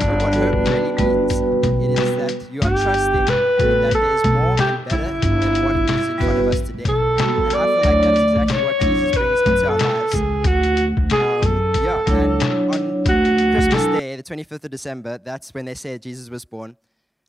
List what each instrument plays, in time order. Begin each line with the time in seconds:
Already playing: alto saxophone D4
0.00 upright bass G1, kick, closed hi-hat
0.20 closed hi-hat
0.32 vibraphone G3 B3 F#4 A4, closed hi-hat
0.42 vibraphone B4
0.53 kick
0.66 snare, closed hi-hat
0.97 upright bass G1, vibraphone G3 B3 F#4 B4, kick, closed hi-hat
1.30 kick, closed hi-hat
1.52 muted upright bass stroke
1.63 upright bass B1, kick, closed hi-hat
1.95 vibraphone G3 B3 F#4 B4, snare, closed hi-hat
2.29 closed hi-hat
2.62 upright bass G1, alto saxophone G4, kick, closed hi-hat
2.81 closed hi-hat
2.94 closed hi-hat
3.14 kick
3.27 alto saxophone B4, snare, closed hi-hat
3.57 upright bass A1, vibraphone G3 B3 F#4 A4, kick, closed hi-hat
3.91 alto saxophone A4, kick, closed hi-hat
4.24 upright bass B1, kick, closed hi-hat
4.57 alto saxophone G4, snare, closed hi-hat
4.90 upright bass F#1, alto saxophone E4, kick, closed hi-hat
5.22 upright bass G1, kick, closed hi-hat
5.42 snare, closed hi-hat
5.55 closed hi-hat
5.75 kick
5.88 snare, closed hi-hat
6.18 upright bass G1, vibraphone G3 B3 F#4 B4, kick, open hi-hat
6.52 kick, closed hi-hat
6.74 muted upright bass stroke
6.85 upright bass B1, alto saxophone A4, kick, closed hi-hat
7.16 vibraphone G3 A#3 F#4 A4, snare, closed hi-hat
7.24 vibraphone B3
7.38 kick
7.50 alto saxophone D5, closed hi-hat
7.82 upright bass D2, vibraphone F#3 D4 E4 C#5, kick, closed hi-hat
8.03 closed hi-hat
8.16 closed hi-hat
8.36 kick
8.46 alto saxophone D5, closed hi-hat
8.50 alto saxophone C#5, snare
8.79 upright bass E2, vibraphone F#3 D4 E4 C#5, kick, closed hi-hat
9.13 alto saxophone B4, kick, closed hi-hat
9.46 upright bass F#2, kick, closed hi-hat
9.69 alto saxophone A4
9.79 snare, closed hi-hat
10.12 upright bass C#2, alto saxophone G#4, kick, closed hi-hat
10.44 upright bass D2, alto saxophone F#4, kick, closed hi-hat
10.63 closed hi-hat
10.77 closed hi-hat
10.97 upright bass D2, kick
11.10 alto saxophone G#4, snare, closed hi-hat
11.42 upright bass F#2, alto saxophone A4, kick, closed hi-hat
11.74 kick, closed hi-hat
11.96 muted upright bass stroke
12.06 upright bass C#2, vibraphone F#3 D4 E4 C#5, kick, closed hi-hat
12.40 snare, closed hi-hat
12.73 closed hi-hat
13.06 upright bass D2, alto saxophone F#4, kick, closed hi-hat
13.25 closed hi-hat
13.38 closed hi-hat
13.58 kick
13.69 vibraphone F#3 D4 E4 G#5, alto saxophone A4, snare, closed hi-hat